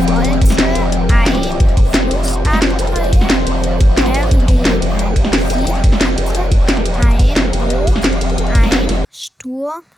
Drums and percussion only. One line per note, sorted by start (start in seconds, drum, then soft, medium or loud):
0.08 closed hi-hat medium
0.08 ride bell medium
0.16 closed hi-hat soft
0.25 closed hi-hat loud
0.33 closed hi-hat soft
0.41 kick loud
0.41 closed hi-hat medium
0.41 ride bell medium
0.50 snare medium
0.58 snare loud
0.58 closed hi-hat loud
0.75 closed hi-hat medium
0.75 ride bell medium
0.92 closed hi-hat loud
1.09 kick loud
1.09 closed hi-hat medium
1.09 ride bell medium
1.26 snare loud
1.26 closed hi-hat loud
1.35 snare medium
1.35 closed hi-hat soft
1.43 closed hi-hat medium
1.43 ride bell medium
1.52 closed hi-hat soft
1.60 kick loud
1.60 closed hi-hat medium
1.69 closed hi-hat soft
1.77 kick loud
1.77 closed hi-hat medium
1.77 ride bell medium
1.94 snare loud
1.94 closed hi-hat medium
2.03 snare soft
2.11 closed hi-hat medium
2.11 ride bell medium
2.28 closed hi-hat medium
2.45 kick medium
2.45 closed hi-hat medium
2.45 ride bell medium
2.53 snare medium
2.62 snare loud
2.62 closed hi-hat medium
2.70 closed hi-hat soft
2.79 closed hi-hat medium
2.79 ride bell medium
2.87 closed hi-hat soft
2.96 closed hi-hat medium
3.04 closed hi-hat soft
3.13 kick loud
3.13 closed hi-hat medium
3.13 ride bell medium
3.21 snare medium
3.30 snare loud
3.30 closed hi-hat medium
3.47 closed hi-hat medium
3.47 ride bell medium
3.64 closed hi-hat medium
3.80 kick loud
3.80 closed hi-hat medium
3.80 ride bell medium
3.97 snare loud
3.97 closed hi-hat medium
4.06 snare soft
4.06 closed hi-hat soft
4.14 closed hi-hat medium
4.14 ride bell medium
4.23 closed hi-hat soft
4.31 kick loud
4.31 closed hi-hat medium
4.40 closed hi-hat soft
4.48 kick loud
4.48 closed hi-hat medium
4.48 ride bell medium
4.65 snare loud
4.65 closed hi-hat medium
4.74 snare soft
4.82 closed hi-hat medium
4.82 ride bell medium
4.99 closed hi-hat medium
5.16 kick medium
5.16 closed hi-hat medium
5.16 ride bell medium
5.25 snare medium
5.33 snare loud
5.33 closed hi-hat medium
5.41 closed hi-hat soft
5.50 closed hi-hat medium
5.50 ride bell medium
5.58 closed hi-hat soft
5.67 closed hi-hat medium
5.75 closed hi-hat soft
5.84 kick loud
5.84 closed hi-hat medium
5.84 ride bell medium
5.92 snare medium
6.01 snare loud
6.01 closed hi-hat medium
6.18 closed hi-hat medium
6.18 ride bell medium
6.35 closed hi-hat loud
6.52 kick loud
6.52 closed hi-hat medium
6.52 ride bell medium
6.69 snare loud
6.69 closed hi-hat medium
6.77 snare soft
6.77 closed hi-hat soft
6.86 closed hi-hat medium
6.86 ride bell medium
6.94 closed hi-hat soft
7.02 kick loud
7.02 closed hi-hat loud
7.11 closed hi-hat soft
7.19 kick loud
7.19 closed hi-hat medium
7.19 ride bell medium
7.36 snare loud
7.36 closed hi-hat loud
7.45 snare soft
7.53 closed hi-hat medium
7.53 ride bell medium
7.70 closed hi-hat loud
7.87 kick medium
7.87 closed hi-hat medium
7.87 ride bell medium
7.96 snare medium
8.04 snare loud
8.04 closed hi-hat loud
8.13 closed hi-hat soft
8.21 closed hi-hat medium
8.21 ride bell medium
8.30 closed hi-hat soft
8.38 closed hi-hat loud
8.47 closed hi-hat soft
8.55 kick loud
8.55 closed hi-hat medium
8.55 ride bell medium
8.63 snare medium
8.72 snare loud
8.72 closed hi-hat loud
8.80 snare soft
8.89 snare soft
8.89 closed hi-hat medium
8.89 ride bell medium